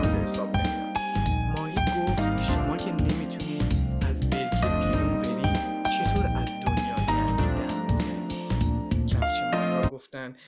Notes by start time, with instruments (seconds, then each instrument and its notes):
Already playing: grand piano D#5
0.03 fingered electric bass G#1, synth keys G3 A#3 C4 D#4, kick, closed hi-hat, tambourine
0.34 muted fingered electric bass stroke, closed hi-hat, tambourine
0.54 fingered electric bass G#2, grand piano G5, kick, closed hi-hat
0.64 snare, closed hi-hat, tambourine
0.95 grand piano G#5, muted fingered electric bass stroke, open hi-hat, tambourine
1.15 fingered electric bass G#1, snare, closed hi-hat
1.26 fingered electric bass A#1, kick, closed hi-hat, tambourine
1.57 closed hi-hat
1.76 fingered electric bass A#1, grand piano G5, kick, closed hi-hat
1.87 snare, closed hi-hat, tambourine
2.07 fingered electric bass G#1, snare
2.17 synth keys G3 A#3 C4 D#4, grand piano F5, closed hi-hat, tambourine
2.37 fingered electric bass A1, closed hi-hat
2.48 fingered electric bass A#1, synth keys F3 A3 C4 D4, kick, closed hi-hat, tambourine
2.79 muted fingered electric bass stroke, closed hi-hat, tambourine
2.99 fingered electric bass A#2, kick, closed hi-hat
3.09 snare, closed hi-hat, tambourine
3.40 muted fingered electric bass stroke, open hi-hat, tambourine
3.60 fingered electric bass A#1, snare, closed hi-hat
3.71 fingered electric bass C2, kick, closed hi-hat, tambourine
4.01 kick, closed hi-hat
4.21 fingered electric bass C2, closed hi-hat
4.32 grand piano F5, snare, closed hi-hat, tambourine
4.52 fingered electric bass A#1, snare
4.62 synth keys F3 A3 C4 D4, grand piano D#5, kick, closed hi-hat, tambourine
4.82 fingered electric bass G1, closed hi-hat
4.93 fingered electric bass G#1, synth keys G3 A#3 C4 D#4, kick, closed hi-hat, tambourine
5.24 muted fingered electric bass stroke, closed hi-hat, tambourine
5.44 fingered electric bass G#2, grand piano G5, kick, closed hi-hat
5.54 snare, closed hi-hat, tambourine
5.85 grand piano G5, muted fingered electric bass stroke, open hi-hat, tambourine
6.05 fingered electric bass G#1, snare, closed hi-hat
6.16 fingered electric bass A#1, kick, closed hi-hat, tambourine
6.47 closed hi-hat
6.66 fingered electric bass A#1, grand piano G#5, kick, closed hi-hat
6.77 snare, closed hi-hat, tambourine
6.97 fingered electric bass G#1, snare
7.07 fingered electric bass G#1, synth keys G3 A#3 C4 D#4, grand piano A#5, closed hi-hat, tambourine
7.28 fingered electric bass A1, closed hi-hat
7.38 synth keys F3 A3 C4 D4, kick, closed hi-hat, tambourine
7.69 muted fingered electric bass stroke, closed hi-hat, tambourine
7.89 fingered electric bass A#2, kick, closed hi-hat
8.00 snare, closed hi-hat, tambourine
8.30 muted fingered electric bass stroke, open hi-hat, tambourine
8.50 fingered electric bass A#1, snare, closed hi-hat
8.61 fingered electric bass A#2, kick, closed hi-hat, tambourine
8.91 fingered electric bass A#2, kick, closed hi-hat
9.11 fingered electric bass A2, kick, closed hi-hat
9.22 grand piano F5
9.52 synth keys F3 A3 C4 F4, grand piano D#5
9.83 fingered electric bass G#1, synth keys G3 A#3 C4 D#4, kick, closed hi-hat, tambourine